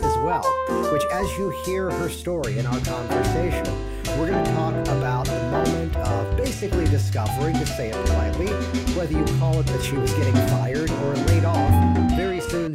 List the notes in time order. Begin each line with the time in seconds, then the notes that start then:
0.01 D#2 A4, open hi-hat
0.30 A#4
0.43 C5, closed hi-hat
0.69 F3 A#3 D#4 G4, open hi-hat
0.83 D5, closed hi-hat
1.09 open hi-hat
1.20 D#2 B4, open hi-hat
1.25 C5
1.64 closed hi-hat
1.88 G3 C4 F4 A4, open hi-hat
2.03 open hi-hat
2.43 C2, ride
2.58 snare
2.71 snare
2.83 E2, hi-hat pedal, ride
2.87 E4 B4 C5 E5
3.09 D3 G3 C4 F#4 G4 D5 E5 G5, ride
3.24 A1, hi-hat pedal, ride
3.28 F#4 F#5
3.50 E4 B4 C5 E5, muted upright bass stroke, kick
3.63 G1 C4 E4 G4, ride
4.04 A1 E4 B4 E5, hi-hat pedal, ride
4.08 C5
4.30 E3 A3 D4 G4 D5 E5 G5
4.44 B1, ride
4.48 F#4 F#5
4.69 D#5 E5
4.74 E4 B4 C5
4.84 C2, ride
4.88 D4 G4 B4 D5
5.24 D2 E5, hi-hat pedal, ride
5.29 E4 B4 C5
5.51 D3 G3 C4 F#4 G4 D5 E5 G5
5.64 E2, snare, hi-hat pedal, ride
5.69 F#4 F#5
5.92 E4 B4 C5 E5, kick
6.04 G2, ride
6.10 D4 G4 B4 D5
6.32 kick
6.45 A2, hi-hat pedal, ride
6.72 D3 G3 C4 F#4, kick, ride
6.85 G2, ride
7.12 ride
7.26 C2 G5, ride
7.39 snare
7.53 F#5, snare
7.65 D2, hi-hat pedal, ride
7.70 E5
7.92 G3 C4 F#4 B4 D5, ride
8.05 D#2, hi-hat pedal, ride
8.10 E5
8.33 C5, kick, ride
8.45 E2 G3 C4 F#4 B4, ride
8.51 D5
8.60 snare
8.73 snare
8.85 D2, snare, ride
9.13 E3 A3 D4 G4, kick
9.26 C2, hi-hat pedal, ride
9.53 ride
9.66 E2 G3 C4 F#4 B4, ride
9.80 C2
9.93 B1 G4
10.05 G2, hi-hat pedal, ride
10.10 B4
10.21 snare
10.34 D3 G3 C4 F#4 E5, snare
10.45 B2, hi-hat pedal, ride
10.73 muted upright bass stroke, snare
10.86 A#2 C#3 F#3 B3 E4, ride
11.14 D3 G3 C4 F4, snare
11.27 G2, hi-hat pedal, ride
11.54 D3 G3 C4 D4 G5, ride
11.67 F2, high tom
11.72 G#5
11.82 high tom
11.95 G5, high tom
12.08 D#2 F5, kick, crash
12.38 A#4
12.48 D2, hi-hat pedal, ride
12.53 D5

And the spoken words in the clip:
as well, which, as you hear her story in our conversation, we're going to talk about the moment of basically discovering, to say it politely, whether you call it that she was getting fired or laid off, very soon